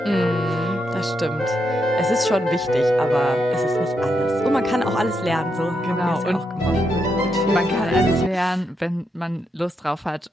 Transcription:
0.00 0.13 A2 soft
0.00 0.13 C4 soft
0.00 0.53 F4 soft
0.00 0.13 C5 soft
0.00 1.40 F5 medium
0.10 1.37 A#2 medium
0.10 1.41 A#2 medium
0.10 0.34 A#4 medium
0.10 1.37 C#6 medium
0.32 1.17 C#4 soft
0.32 0.55 F#4 medium
0.53 0.75 F4 medium
0.53 0.96 F4 soft
0.76 1.41 C#5 soft
0.97 1.41 F4 medium
1.18 1.41 C#4 soft
1.39 2.38 A2 medium
1.39 2.69 A2 medium
1.39 1.73 C5 medium
1.39 2.40 F#5 medium
1.39 2.64 A5 medium
1.61 2.69 C4 soft
1.72 1.81 B4 medium
1.82 2.45 F#4 soft
1.82 2.24 C5 loud
2.04 2.69 C5 medium
2.25 2.34 A4 medium
2.25 2.69 A4 medium
2.46 3.52 F#4 soft
2.46 2.56 C5 medium
2.67 3.93 B2 medium
2.67 3.99 B2 medium
2.67 2.99 B4 medium
2.67 3.93 D#5 medium
2.67 3.97 F#5 medium
2.88 4.17 B3 medium
3.00 3.09 A4 medium
3.10 3.74 D#4 soft
3.10 3.55 B4 loud
3.32 4.60 B4 medium
3.53 3.99 F#4 medium
3.53 3.74 F#4 medium
3.75 3.99 D#4 soft
3.75 3.84 A4 medium
3.97 4.82 G2 medium
3.97 4.86 G2 medium
3.97 4.39 B4 medium
3.97 4.85 E5 medium
3.97 4.82 G5 medium
4.18 4.85 B3 soft
4.40 4.85 E4 soft
4.40 4.61 A4 medium
4.61 4.71 G4 medium
4.61 4.85 B4 soft
4.83 5.27 A2 soft
4.83 5.29 A2 medium
4.83 5.27 F4 medium
4.83 5.27 F5 soft
4.83 5.28 C6 soft
5.05 5.29 F4 soft
5.05 5.30 C5 soft
5.27 6.62 B2 soft
5.27 6.36 B2 soft
5.27 6.15 D#4 medium
5.27 6.36 F#5 soft
5.27 5.67 B5 soft
5.50 6.37 F#3 soft
5.72 6.14 F#4 soft
5.72 6.03 B5 medium
5.94 6.92 B4 soft
6.06 6.17 A5 soft
6.16 6.62 F#4 soft
6.16 6.40 B5 soft
6.38 6.62 F#3 soft
6.60 6.97 E1 medium
6.60 7.91 E2 medium
6.60 6.97 E2 medium
6.60 6.74 E4 medium
6.60 6.74 E5 medium
6.60 6.66 E5 medium
6.71 7.69 G3 soft
6.71 6.90 G4 medium
6.71 6.81 G5 medium
6.71 6.90 G5 medium
6.82 7.58 E4 soft
6.89 6.97 A4 medium
6.89 7.04 A5 medium
6.89 6.96 A5 medium
6.93 8.24 B4 soft
7.04 7.20 G3 medium
7.04 7.88 G3 medium
7.04 7.20 E4 soft
7.04 7.47 G4 medium
7.04 7.11 B4 medium
7.04 7.19 B5 medium
7.04 7.10 B5 medium
7.04 7.20 B5 medium
7.04 7.11 B5 medium
7.15 7.26 C5 medium
7.15 7.36 E5 soft
7.15 7.24 C6 medium
7.15 7.25 C6 medium
7.26 8.27 B5 medium
7.33 7.48 B4 medium
7.33 7.39 B5 medium
7.33 7.40 B5 medium
7.37 7.94 E5 soft
7.47 7.64 G3 medium
7.47 7.64 E4 medium
7.47 7.94 G4 medium
7.47 7.57 A4 medium
7.47 7.55 A5 medium
7.47 7.53 A5 medium
7.47 7.70 A5 medium
7.47 7.64 B5 soft
7.59 7.93 E4 soft
7.69 7.94 G3 soft
7.69 7.80 G4 medium
7.69 7.77 G5 medium
7.69 7.75 G5 medium
7.69 7.78 G5 medium
7.81 7.94 B2 soft
7.91 8.27 E1 medium
7.91 8.27 E2 medium
7.91 8.27 A3 medium
7.91 7.97 F#4 medium
7.91 8.06 F#5 medium
8.03 8.27 A3 medium
8.03 8.12 E4 medium
8.03 8.11 E5 medium
8.03 8.12 E5 medium
8.03 8.21 E5 medium
8.14 8.27 F#4 medium
8.20 8.23 F#4 medium
8.20 8.27 D#5 medium
8.20 8.21 F#5 medium
8.20 8.22 F#5 medium

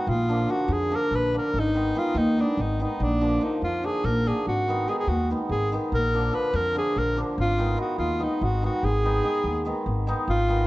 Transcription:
0.00 0.12 D#3 medium
0.00 0.12 G#3 medium
0.00 0.10 F#4 medium
0.07 0.44 A#1 medium
0.07 0.53 F4 loud
0.29 0.47 D3 medium
0.29 0.48 F3 medium
0.29 0.44 A#3 medium
0.29 0.44 D4 medium
0.48 0.89 D3 medium
0.48 0.90 F3 medium
0.48 0.64 A#3 medium
0.48 0.64 D4 medium
0.48 0.74 F#4 medium
0.68 0.94 F2 medium
0.72 0.97 G#4 medium
0.90 1.32 D3 medium
0.90 1.33 F3 medium
0.90 1.06 A#3 medium
0.90 1.06 D4 medium
0.95 1.16 A#4 medium
1.11 1.37 A#1 medium
1.11 1.36 B4 medium
1.33 1.59 D3 medium
1.33 1.59 F3 medium
1.33 1.49 A#3 medium
1.33 1.49 D4 medium
1.38 1.61 A#4 medium
1.54 1.90 G#1 medium
1.59 2.00 D#4 loud
1.74 1.94 D#3 medium
1.74 1.94 G#3 medium
1.74 1.90 B3 medium
1.74 1.90 D#4 medium
1.95 2.35 D#3 medium
1.95 2.35 G#3 medium
1.95 2.10 B3 medium
1.95 2.10 D#4 medium
1.95 2.19 F4 medium
2.14 2.40 D#2 medium
2.14 2.43 D#4 loud
2.36 2.78 D#3 medium
2.36 2.79 G#3 soft
2.36 2.52 B3 soft
2.36 2.53 D#4 medium
2.41 2.63 D4 medium
2.57 2.83 G#1 medium
2.61 2.82 D#4 medium
2.80 3.05 D#3 medium
2.80 3.05 G#3 medium
2.80 2.95 B3 medium
2.80 2.95 D#4 medium
2.80 3.05 D#4 medium
3.00 3.37 A#1 medium
3.00 3.45 D4 medium
3.21 3.39 D3 medium
3.21 3.40 F3 medium
3.21 3.36 A#3 medium
3.21 3.36 D4 medium
3.41 3.81 D3 medium
3.41 3.82 F3 medium
3.41 3.56 A#3 medium
3.41 3.56 D4 medium
3.41 3.62 D#4 medium
3.62 3.87 F2 medium
3.62 3.87 F4 medium
3.83 4.25 D3 medium
3.83 4.25 F3 soft
3.83 3.98 A#3 soft
3.83 3.99 D4 medium
3.83 4.06 G#4 medium
4.04 4.29 A#1 medium
4.04 4.29 A#4 medium
4.26 4.51 D3 medium
4.26 4.51 F3 soft
4.26 4.41 A#3 medium
4.26 4.41 D4 medium
4.26 4.47 G#4 medium
4.47 4.83 G#1 medium
4.47 4.90 F#4 medium
4.68 4.87 D#3 medium
4.68 4.86 G#3 medium
4.68 4.83 B3 medium
4.68 4.83 D#4 medium
4.87 5.29 D#3 medium
4.87 5.30 G#3 medium
4.87 5.02 B3 medium
4.87 5.02 D#4 medium
4.87 4.91 G#4 medium
4.87 4.96 G#4 medium
4.99 5.10 G#4 medium
5.07 5.32 D#2 medium
5.07 5.30 F#4 medium
5.30 5.71 D#3 medium
5.30 5.71 G#3 medium
5.30 5.45 B3 medium
5.30 5.45 D#4 medium
5.49 5.75 G#1 medium
5.49 5.71 G#4 medium
5.72 5.97 D#3 medium
5.72 5.97 G#3 medium
5.72 5.87 B3 medium
5.72 5.87 D#4 medium
5.92 6.28 A#1 medium
5.92 6.36 A#4 loud
6.14 6.31 D3 medium
6.14 6.32 F3 medium
6.14 6.28 A#3 medium
6.14 6.29 D4 medium
6.32 6.74 D3 medium
6.32 6.74 F3 medium
6.32 6.47 A#3 medium
6.32 6.48 D4 medium
6.32 6.57 B4 medium
6.53 6.79 F2 medium
6.53 6.76 A#4 loud
6.75 7.15 D3 medium
6.75 7.16 F3 medium
6.75 6.90 A#3 medium
6.75 6.90 D4 medium
6.75 7.00 G#4 medium
6.96 7.21 A#1 medium
6.96 7.19 A#4 medium
7.17 7.42 D3 medium
7.17 7.42 F3 medium
7.17 7.32 A#3 medium
7.17 7.32 D4 medium
7.38 7.74 G#1 medium
7.38 7.77 F4 loud
7.58 7.76 D#3 medium
7.58 7.76 G#3 medium
7.58 7.73 B3 medium
7.58 7.73 D#4 medium
7.77 8.18 D#3 medium
7.77 8.18 G#3 medium
7.77 7.92 B3 medium
7.77 7.93 D#4 medium
7.77 7.98 F#4 medium
7.98 8.24 D#2 medium
7.98 8.24 F4 medium
8.19 8.61 D#3 medium
8.19 8.62 G#3 medium
8.19 8.34 B3 medium
8.19 8.35 D#4 medium
8.19 8.45 D#4 medium
8.41 8.66 G#1 medium
8.41 8.64 F#4 medium
8.62 8.88 D#3 medium
8.62 8.88 G#3 medium
8.62 8.78 B3 medium
8.62 8.78 D#4 medium
8.62 8.86 F#4 medium
8.83 9.19 G#1 medium
8.83 9.86 G#4 medium
9.04 9.22 D#3 medium
9.04 9.23 G#3 medium
9.04 9.19 B3 medium
9.04 9.19 D#4 medium
9.23 9.64 D#3 medium
9.23 9.65 G#3 medium
9.23 9.38 B3 soft
9.23 9.39 D#4 medium
9.44 9.69 D#2 medium
9.65 10.06 D#3 medium
9.65 10.07 G#3 medium
9.65 9.80 B3 medium
9.65 9.81 D#4 medium
9.86 10.11 G#1 medium
10.07 10.33 D#3 medium
10.07 10.33 G#3 medium
10.07 10.22 B3 medium
10.07 10.23 D#4 medium
10.28 10.64 G#1 medium
10.28 10.67 F4 loud
10.48 10.67 D#3 medium
10.48 10.67 G#3 medium
10.48 10.63 B3 medium
10.48 10.64 D#4 medium

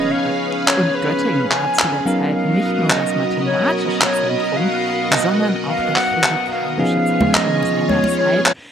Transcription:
0.00 2.03 F3 medium
0.00 2.03 B3 medium
0.00 2.02 C#4 medium
0.00 2.03 C#4 medium
0.00 2.04 D#4 medium
0.00 2.02 G#4 medium
0.00 2.04 G#4 medium
0.00 2.02 B4 medium
0.00 0.12 D#5 medium
0.00 2.02 F5 medium
0.00 sub drop medium
0.11 0.68 F5 medium
0.67 0.96 C#5 medium
0.67 clap loud
0.95 1.50 B4 medium
1.50 2.08 G#5 loud
1.50 clap medium
1.79 clap loud
2.05 6.47 F#3 medium
2.05 6.48 B3 medium
2.05 6.75 B3 medium
2.05 6.48 C#4 medium
2.05 6.48 D#4 medium
2.05 6.75 F#4 medium
2.05 6.75 A#4 medium
2.05 6.48 A#4 medium
2.05 6.75 D#5 medium
2.05 2.33 F5 medium
2.34 2.91 F5 medium
2.89 3.45 D#5 medium
2.89 clap loud
3.45 3.71 C#5 medium
4.01 4.30 C#5 medium
4.01 clap loud
4.29 4.58 D#5 medium
4.57 5.13 F5 medium
5.12 5.39 D#5 medium
5.12 clap loud
5.39 5.46 D#5 medium
5.68 5.97 F5 medium
5.95 6.50 F#5 loud
5.95 clap medium
6.23 clap loud
6.51 6.77 F5 medium
6.78 8.54 F3 medium
6.78 8.54 B3 medium
6.78 8.54 C#4 medium
6.78 8.54 D#4 medium
6.78 8.54 F4 medium
6.78 8.54 G#4 medium
6.78 8.54 C#5 medium
6.78 7.35 F5 medium
7.21 high conga medium
7.34 7.90 D#5 medium
7.34 clap loud
7.63 muted conga soft
7.89 8.16 C#5 medium
7.89 high conga medium
8.04 muted conga soft
8.17 8.43 C#5 medium
8.45 8.54 C#5 medium
8.45 clap loud

